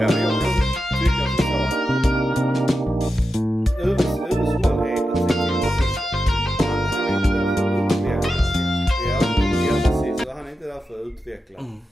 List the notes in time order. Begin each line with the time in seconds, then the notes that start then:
Already playing: A2 D4 D#4 G4 A#4
0.08 snare, closed hi-hat
0.12 F5
0.30 C5
0.40 C2, open hi-hat
0.45 A#4
0.58 C5, kick
0.73 F5, closed hi-hat
0.91 C2 C5
1.05 A#4, kick, closed hi-hat
1.27 C5
1.38 C2 A#3 D4 D#4 G4 A#4, snare, closed hi-hat
1.71 A#3 D4 D#4 G4, closed hi-hat
1.88 C3
2.04 A#3 D4 D#4 G4, kick, closed hi-hat
2.36 C3, closed hi-hat
2.54 snare
2.68 snare, closed hi-hat
2.86 A#1
3.01 open hi-hat
3.18 kick
3.34 A2, closed hi-hat
3.66 D5, kick, closed hi-hat
3.83 C2
3.97 A#3 D4 D#4 G4 D#5, snare, closed hi-hat
4.16 G5
4.30 A#1 A#3 D4 D#4 A4 A5, closed hi-hat
4.63 G1 A#3 D4 F4 A4, kick, closed hi-hat
4.96 muted fingered electric bass stroke, closed hi-hat
5.14 F2, snare
5.29 F5, snare, closed hi-hat
5.49 C5
5.62 G1 A#4, open hi-hat
5.78 C5, kick, snare
5.94 F5, closed hi-hat
6.12 G1 C5
6.26 A#4, kick, closed hi-hat
6.47 C5
6.58 G1 A#3 D4 F4 A4, snare, closed hi-hat
6.62 A#4
6.91 A#3 D4 F4 G4, closed hi-hat
7.09 G2
7.22 A#3 D4 F4 G4, kick, closed hi-hat
7.57 G2, closed hi-hat
7.90 snare, closed hi-hat
8.06 F1
8.22 F5, closed hi-hat
8.39 kick
8.54 F2, closed hi-hat
8.87 C5, kick, closed hi-hat
9.05 G1
9.18 A2 A#3 D4 F4 A4, snare, closed hi-hat
9.23 A#4
9.37 G2, kick
9.41 F4
9.51 F2 A#3 D4 F4 G4, open hi-hat
9.70 D2
9.84 D2 A3 C4 D#4 F#4, kick, closed hi-hat
10.17 C4, muted fingered electric bass stroke, closed hi-hat